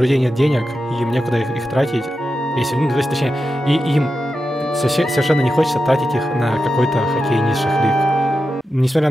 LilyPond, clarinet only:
\new Staff \with { instrumentName = "Clarinet" } { \time 6/8 \key bes \minor \tempo 4. = 56 r8 c'''8 bes''8 aes''4 ges''8 | bes''4 aes''8 ges''4 f''8 | \key bes \phrygian d''4 ces'''8 bes''4 aes''8 | bes''4 aes''8 g''4 r8 | }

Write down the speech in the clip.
людей нет денег, и им некуда их, их тратить. Если, ну, то есть, точнее, и им совершенно не хочется тратить их на какой-то хоккей низших лиг. Несмотря